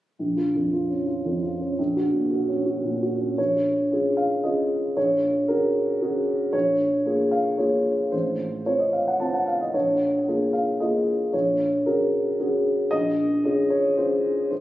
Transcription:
upright piano
0.19 A#1
0.37 F4
0.55 F2
0.73 F4
0.90 C#4
1.07 F4
1.25 F2
1.43 F4
1.61 C#4
1.79 A#1
1.97 F#4
2.13 A#2
2.31 F#4
2.48 C#4
2.66 F#4
2.84 A#2
3.03 F#4
3.21 C#4
3.38 A#1 C#5
3.92 C#4 F4 G#4
4.17 F5
4.44 C#4 F4 G#4 D#5
4.97 A#1 C#5
5.48 C#4 F#4 G#4 A#4
6.01 C#4 F#4 G#4
6.53 A#1 C#5
7.05 A#3 F4 G#4
7.31 F5
7.58 A#3 F4 G#4 C#5
8.12 A1 C5
8.66 C4 F4 C5 C#5
8.79 D#5
8.93 F5
9.07 F#5
9.20 C4 F4 C5 A5
9.34 F#5
9.47 F5
9.61 D#5
9.74 A#1 C#5
10.27 A#3 F4 G#4
10.53 F5
10.80 A#3 F4 G#4 D#5
11.33 A#1 C#5
11.86 C#4 F#4 G#4 A#4
12.40 C#4 F#4 G#4
12.91 A#1 D#5
13.45 C#4 F4 G#4
13.70 C#5
13.97 C#4 F4 G#4 C5
14.51 A#1 C5

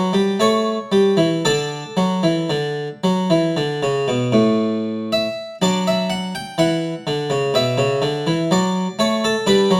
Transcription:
harpsichord
Already playing: F#3 B4
0.13 G3
0.40 A3 C#5
0.92 G3
1.17 E3
1.45 D3 A4 D5
1.97 F#3
2.23 E3
2.50 D3
3.04 F#3
3.30 E3
3.57 D3
3.83 C#3
4.08 B2
4.32 A2
5.12 E5
5.62 F#3 D4 D5
5.87 E5
6.10 F#5
6.35 G5
6.58 E3 F#5
7.07 D3
7.30 C#3
7.54 B2 E5
7.78 C#3
8.02 D3
8.27 E3
8.51 F#3 D5
8.99 A3 C#5
9.24 A4
9.46 G3 D4 B4
9.71 F#3

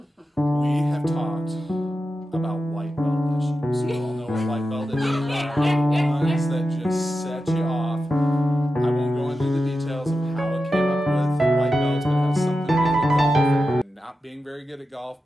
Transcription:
grand piano
0.37 D3 D4
1.04 E3
1.69 F#3
2.33 E3
2.97 D3 C#4
3.63 B2
4.28 A2
4.93 C#3
5.57 D3 D4
6.22 E3
6.85 F#3
7.47 E3
8.10 D3 C#4
8.75 B2
9.40 C#3
10.06 E3
10.38 C#5
10.72 F#3 A4 D5
11.06 D3
11.40 B2 E5
11.72 C#3 F#5
12.05 D3
12.36 F#3
12.69 E3 A5
12.77 B5
12.85 A5
12.94 B5
13.03 D3 A5
13.10 B5
13.19 A5
13.35 C#3 A4 G5
13.68 B2

